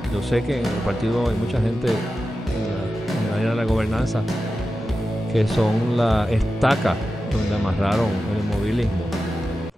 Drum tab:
CC |----------------|x---------------|----------------|x---------------|
HH |o---o---o---o---|----o---o---o---|o---o---o---o---|----o---o---o---|
SD |---oo--o----o---|---oo-------o---|---oo--o----o---|----o--o----o---|
BD |o-------o-o---o-|o-------o-o---o-|o-------o-o---o-|o-------o-o---o-|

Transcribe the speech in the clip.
yo sé que en el partido hay mucha gente en, la, en el área de la gobernanza, que son la estaca donde amarraron el inmovilismo.